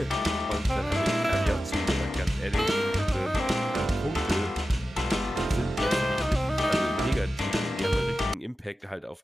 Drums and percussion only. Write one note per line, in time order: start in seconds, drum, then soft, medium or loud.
0.11 snare soft
0.11 ride medium
0.25 snare loud
0.25 ride medium
0.51 snare soft
0.51 ride medium
0.65 kick loud
0.65 snare soft
0.65 ride medium
0.92 snare soft
0.92 ride medium
1.06 snare loud
1.06 ride medium
1.33 snare soft
1.33 ride medium
1.46 kick loud
1.46 snare soft
1.46 ride medium
1.73 snare soft
1.73 ride medium
1.87 snare loud
1.87 ride medium
2.14 snare soft
2.14 ride medium
2.27 kick loud
2.27 snare soft
2.27 ride medium
2.53 kick medium
2.53 snare soft
2.53 ride medium
2.67 snare loud
2.67 ride medium
2.94 snare soft
2.94 ride medium
3.08 kick loud
3.08 snare soft
3.08 ride medium
3.34 kick medium
3.34 snare soft
3.34 ride medium
3.49 snare loud
3.49 ride medium
3.75 snare soft
3.75 ride medium
3.89 kick loud
3.89 snare soft
3.89 ride medium
4.15 snare soft
4.15 ride medium
4.29 snare loud
4.29 ride medium
4.56 snare soft
4.56 ride medium
4.70 kick loud
4.70 snare soft
4.70 ride medium
4.96 snare soft
4.96 ride medium
5.10 snare loud
5.10 ride medium
5.37 snare soft
5.37 ride medium
5.51 kick loud
5.51 snare soft
5.51 ride medium
5.77 snare soft
5.77 ride medium
5.91 snare loud
5.91 ride medium
6.18 snare soft
6.18 ride medium
6.32 kick loud
6.32 snare soft
6.32 ride medium
6.58 snare soft
6.58 ride medium
6.72 snare loud
6.72 ride medium
6.99 snare soft
6.99 ride medium
7.12 kick loud
7.12 snare soft
7.12 ride medium
7.39 snare soft
7.39 ride medium
7.53 snare loud
7.53 ride medium
7.79 snare soft
7.79 ride medium
7.93 kick loud
7.93 snare soft
7.93 ride medium
8.19 snare soft
8.19 ride medium